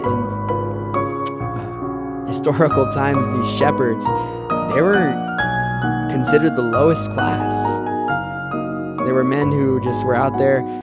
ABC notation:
X:1
M:3/4
L:1/16
Q:1/4=134
K:Abdor
V:1 name="Grand piano"
[cc']4 [cc']4 [dd']4- | [dd']4 z8 | [ee']4 [dd']4 [cc']4 | [Bb]4 [ee']2 [=d=d']2 [gg']3 f' |
[aa']4 [^f^f']4 [=f=f']4 | [ee']4 [gg']2 [Aa]2 [Bb]2 [Aa]2 | [ff']4 [ee']4 [dd']4 | [cc']4 [Aa]4 [Gg]4 |]
V:2 name="Grand piano"
A,,,4 [D,DF]4 [D,DF]4 | B,,,4 [D,DG]4 [D,DG]4 | A,,,4 [A,CE]4 [A,CE]4 | B,,,4 [F,B,=D]4 [F,B,D]4 |
=B,,,4 [^D,^A,^D]4 [D,A,D]4 | A,,,4 [G,CE]4 [G,CE]4 | G,,,4 [G,B,E]4 [G,B,E]4 | A,,,4 [G,CE]4 [G,CE]4 |]